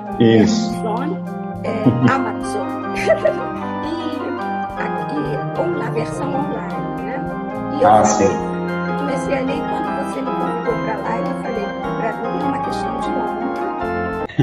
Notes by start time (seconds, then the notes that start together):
0.07 G3
0.47 F3
1.27 G3
1.66 G#3 C4
1.84 A#3 D#4
2.03 C4 F4
2.43 G4
2.63 D#4
2.83 G3 G4
3.21 F4
3.41 D#4
3.61 B3 D4
3.99 B3 D#4
4.20 F4
4.38 G3 G4
4.77 F3 G#4
4.97 D#3
5.16 D3 G4
5.37 D#3
5.56 F3 F4
5.76 D3
5.95 D#3 D#4
6.15 F3
6.34 G3 D4
6.54 F3
6.74 D#3 C4
7.12 F3
7.31 G3
7.50 G#3 C4
7.90 C#4 F4
8.10 D#4 G#4
8.29 F3 F4 A#4
8.68 C5
8.88 G#4
9.08 E3 C4 C5
9.48 G#3 A#4
9.68 G#4
9.87 G3 E4 G4
10.26 F3 E4 G#4
10.46 A#4
10.65 E3 C4 C5
11.05 F3 A#3 C#5
11.25 C4
11.45 G3 A#3 C5
11.63 C4
11.83 E3 C#4 A#4
12.04 A#3
12.24 F3 C4 G#4
12.44 C#4
12.63 G3 D#4 G4
12.83 C#4
13.02 G#3 C4 F4
13.41 A#3 C#4
13.61 D#4
13.80 F2 F3 A3 F4 A4
14.20 D#2 D#3 C4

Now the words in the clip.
Isso. Amazon. É, Amazon. e aqui, on, a versão online, né? E eu ah, falei, e comecei a ler. E quando você me convidou para a live, eu falei: para mim é uma questão de honra.